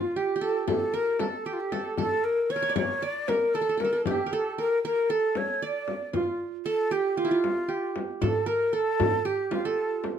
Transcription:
Already playing: F4
0.16 G4
0.36 G4
0.41 A4
0.68 A4, frame drum
0.94 A#4
1.19 A4, frame drum
1.46 G4
1.53 F4
1.60 G4
1.72 A4, frame drum
1.97 A4, frame drum
2.24 A#4
2.50 C#5
2.56 A#4
2.63 C#5
2.69 D5
2.76 C#5, frame drum
3.02 D5
3.28 A#4, frame drum
3.54 A4
3.61 A4
3.69 A4
3.77 A4 A#4, frame drum
3.85 A4
3.93 A4
4.06 G4, frame drum
4.26 A#4
4.33 A4
4.58 A#4
4.84 A#4
5.10 A4
5.35 C#5, frame drum
5.62 D5
5.88 frame drum
6.13 F4, frame drum
6.66 A4
6.91 G4
7.17 F4
7.25 E4
7.31 F4
7.44 frame drum
7.69 G4
7.96 frame drum
8.21 A4, frame drum, darbuka dum
8.46 A#4
8.73 A4, darbuka ka
9.00 frame drum, darbuka dum
9.25 G4
9.51 F4, darbuka tek, frame drum
9.65 A4, darbuka ka
10.04 darbuka tek, frame drum

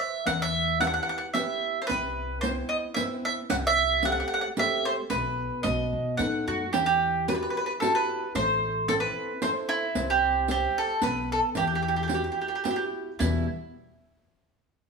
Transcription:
Already playing: B4 C5 E5
0.00 E5
0.25 E2 E3 F#5, riq
0.42 E5
0.80 E4 G4 B4 F#5, riq
0.87 F#5
0.94 F#5
1.03 F#5
1.09 F#5
1.18 F#5
1.34 E4 G4 B4 E5, riq
1.82 C5
1.87 C2 C3 B4, riq
2.41 B3 C4 E4 C5, riq
2.69 D#5
2.94 B3 C4 E4 E5, riq
3.25 E5
3.50 C2 C3 F#5, riq
3.67 E5
4.03 A3 C4 G4 F#5, riq
4.12 F#5
4.20 F#5
4.28 F#5
4.34 F#5
4.41 F#5
4.57 A3 C4 G4 E5, riq
4.85 C5
5.10 B1 B2 B4, riq
5.63 B1 B2 D#5, riq
5.93 B2
6.17 A2 A3 B3 D#4 F#5, riq
6.47 F#2 F#4
6.73 E2 E3 G4, riq
6.86 G4
7.28 E4 F#4 G4 B4, riq
7.35 B4
7.43 B4
7.50 B4
7.57 B4
7.66 B4
7.80 E4 F#4 G4 A4, riq
7.95 B4
8.35 A1 A3 C5, riq
8.88 C4 E4 A4, riq
9.00 B4
9.42 E4 A4 C5, riq
9.69 E4
9.95 C2 C4, riq
10.10 G4
10.48 G4 C5 E5, riq
10.78 A4
11.02 B1 B3 B4, riq
11.32 A4
11.55 E2 E3 G4, riq
11.67 G4
11.75 G4
11.82 G4
11.88 G4
11.96 G4
12.03 G4
12.08 E4 F#4 G4, riq
12.14 G4
12.24 G4
12.32 G4
12.41 G4
12.48 G4
12.55 G4
12.64 E4 F#4 G4, riq
12.71 G4
12.76 G4
13.19 E2 B2 G3 B3 E4, riq

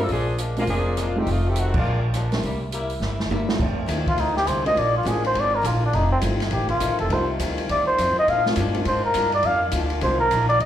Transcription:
0.01 F3 A#3 D4 A4
0.09 A#1 A#2 F3 G#3 A#3 D4 G#4, kick, open hi-hat
0.38 A#2 F3 G#3 D4, closed hi-hat
0.56 G#3 A#3 C4 D4 F4, open hi-hat
0.67 F1 A#2 F3 G#3 A#3 D4 G#4, kick, open hi-hat
0.97 A#2 F3 G#3 D4, cross-stick, closed hi-hat
1.01 A#3 D4 F4
1.15 D#3 G3 G#3 A3 C4 D#4 F4 G4
1.27 F1 F2 D#3 A3 C4, kick, open hi-hat
1.31 C4 D#4 F4
1.47 D#3 A3 C4 G4
1.56 F2 D#3 A3 C4 F#4, closed hi-hat
1.74 B1 D4, kick, crash
1.78 G#3 A#3 F4
1.85 A#1 A#2 F3 G#3 D4
2.14 A#2 F3 G#3 D4, cross-stick, closed hi-hat
2.32 G3 A#3 C4 D4 E4, snare, open hi-hat
2.43 C2 C3 G3 A#3 E4, kick, open hi-hat
2.72 C3 G3 A#3 E4, closed hi-hat
2.90 open hi-hat
2.99 G1 C3 G3, snare
3.04 A#3 E4
3.20 snare
3.29 G1 C3 G3 A#3 E4, high tom
3.48 G3 A3 C4 D#4 F4, snare
3.58 F2 D#3 A3 C4 F4, kick, crash
3.62 C4
3.86 D#2 F2 D#3 A3 C4, kick, hi-hat pedal, ride
4.07 F4, kick, ride
4.16 D2 F2 D#3 A3 C4 D#4, kick, ride
4.37 G4, snare
4.46 C2 F2 D#3 A3 C4 C5, kick, hi-hat pedal, ride
4.65 G#3 A#3 C4 D4 F4 D#5, ride
4.74 A#1 A#2 F3 G#3 D4, kick, ride
4.78 D3 G#3 A#3 D5
4.97 F4
5.03 A1 A#2 F3 G#3 A#3 C4 D4 F4, kick, hi-hat pedal, ride
5.07 G#4
5.24 C5, ride
5.34 G#1 A#2 F3 G#3 D4, kick, ride
5.40 D5
5.55 A#4
5.62 A#1 A#2 F3 G#3 D4, kick, hi-hat pedal, ride
5.67 F4
5.86 D4
5.92 F1 F2 D#3 A3 C4 D#4 F4, kick, ride
6.12 C4
6.21 G1 F2 D#3 G3 A3 C4 D#4 F4, kick, hi-hat pedal, ride
6.40 snare, ride
6.50 A1 F2 D#3 A3 C4 G4, kick, ride
6.68 F4, ride
6.80 A#1 F2 D#3 A3 C4, kick, hi-hat pedal, ride
6.89 A1
6.99 F1 A4, ride
7.09 C2 F2 D#3 G3 A3 C4 D#4, kick, ride
7.13 F4 C5
7.39 D2 F2 D#3 A3 C4, kick, hi-hat pedal, ride
7.58 ride
7.69 D#2 F2 D#3 A3 C4 D5, kick, ride
7.87 C5, muted upright bass stroke
7.98 F2 D#3 A3 C4, kick, hi-hat pedal, ride
8.18 D#5, muted upright bass stroke
8.27 A#2 D3 F3 G#3 A#3 F5, kick, ride
8.32 D4
8.46 G#3 A#3 C4 D4 F4, snare
8.56 G2 A#2 F3, kick, hi-hat pedal, ride
8.60 G#3 D4
8.74 G#3 A#3 C4 D4 F4, ride
8.85 G#2 A#2 F3 G#3 D4 C5, kick, ride
9.05 A#4
9.14 G2 A#2 F3, kick, hi-hat pedal, ride
9.18 G#3 D4
9.32 D5, ride
9.43 F2 A#2 F3 G#3 F5, kick, ride
9.48 D4
9.71 D2 A#2 F3 G#3 D4, kick, hi-hat pedal, ride
9.90 ride
10.01 C2 A#2 F3 G#3 A#3 C4 D4 F4 C5, kick, ride
10.20 A#4
10.30 A#1 A#2 F3 G#3 D4, kick, hi-hat pedal, ride
10.49 D5, ride
10.59 F1 F2 D#3 A3 C4 D#5, kick, ride

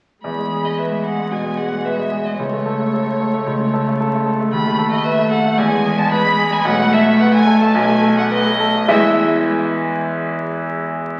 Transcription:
0.23 E2 G#3 B5
0.38 G#3
0.52 G#4
0.64 G#3 D#5
0.78 B4 E5
0.91 G#3
1.05 G#4 F#5
1.18 G#3
1.31 B2 G#5
1.44 G#3
1.57 G#4 F#5
1.71 G#3
1.85 B4 E5
1.98 G#3
2.11 G#4
2.25 G#3 D#5
2.38 C#2 A3 C#5
2.53 A3
2.66 A4
2.80 A3
2.94 A4
3.07 A3
3.20 A4
3.33 A3
3.46 C#2
3.60 C#3
3.73 A4
3.87 A3
4.01 A4
4.13 A3
4.26 A4
4.40 A3
4.52 D#2 B5
4.66 A3
4.78 A4
4.91 A3 D#5
5.04 B4 E5
5.18 A3
5.31 A4 F#5
5.46 A3
5.58 E2 G#3 G#5
5.72 G#3
5.86 G#4
5.98 G#3 A5
6.12 B4 B5
6.25 G#3
6.38 G#4
6.51 G#3 G#5
6.65 B1 A3 F#5
6.79 A3
6.93 A4 E5
7.07 A3
7.21 B4 F#5
7.33 A3 G#5
7.47 A4
7.61 A3 A5
7.75 B1 G#5
7.89 A3
8.02 A4
8.17 A3 F#5
8.31 B4 D#5
8.46 A3
8.60 A4
8.75 A3
8.88 E2 E3 G#3 E4 B4 E5

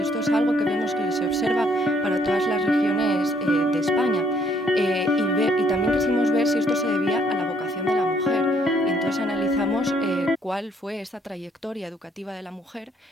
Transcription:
Already playing: D4
0.27 D4
0.67 F#4
1.47 F#4
1.86 D4
2.28 F#4
2.68 D4
3.48 D4
3.88 F#4
4.68 F#4
5.07 D4
5.48 F#4
5.87 D4
6.67 D4
7.07 F#4
7.87 F#4
8.26 C#4
8.66 E4
9.07 C#4
9.87 C#4
10.27 E4

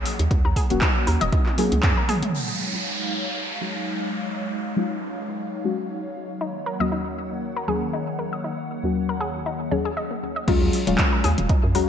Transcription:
Already playing: F#3 A#3 C#5 F#5
0.06 open hi-hat
0.19 D#2, closed hi-hat
0.31 D#2, kick, closed hi-hat
0.45 D#2 A#4
0.56 G#4, kick, open hi-hat
0.70 D#1 F#3 A#3 C#4 F#4, closed hi-hat
0.81 D#4, kick, clap, closed hi-hat
1.07 D#2 A#4, open hi-hat
1.21 D#1 D#5, closed hi-hat
1.32 D#4, kick, closed hi-hat, high tom
1.46 clap, high tom
1.58 F#3 A#3 C#4 G#4, open hi-hat, high tom
1.72 C#2, closed hi-hat, mid tom
1.83 F#2, kick, clap, closed hi-hat, mid tom
1.97 A#4
2.09 G#4, mid tom, open hi-hat
2.23 closed hi-hat, mid tom
2.34 F#3 G#3 D#4 C#5 F5, downlifter
2.73 F#3 G#3 C#4 D#4 F4
3.61 F#3 G#3 C#4 D#4 F#4
4.76 F#3 G#3 C#4 D#4 F4
5.64 F#3 G#3 C#4 D#4 F#4
6.41 D#3 A#3 D#4 F#5
6.66 A#4
6.80 D#2 F#3 A#3 C#4 F#4 D#5
6.92 D#4
7.57 A#4
7.68 D#2 F#3 A#3 C#4 G#4
7.93 D#4
8.19 A#4
8.33 D#5
8.44 D#4
8.83 D#2 F#3 A#3 C#4 F#4
9.09 A#4
9.21 G#4
9.46 D#4
9.71 D#2 F#3 A#3 C#4 G#4
9.85 G#4
9.97 D#5
10.11 A#3
10.36 D#5
10.47 D#2 F#3 G#3 C#4 D#4 F4 C#5 F5, kick, closed hi-hat, crash
10.62 D#2
10.73 open hi-hat
10.87 D#1 F#3 G#3 C#4 F4, closed hi-hat
10.98 kick, clap, closed hi-hat
11.13 A#4
11.24 D#2 G#4, open hi-hat
11.38 D#1, closed hi-hat
11.49 D#4, kick, closed hi-hat
11.64 F#2
11.75 D#2 F#3 G#3 C#4 F#4 A#4, open hi-hat

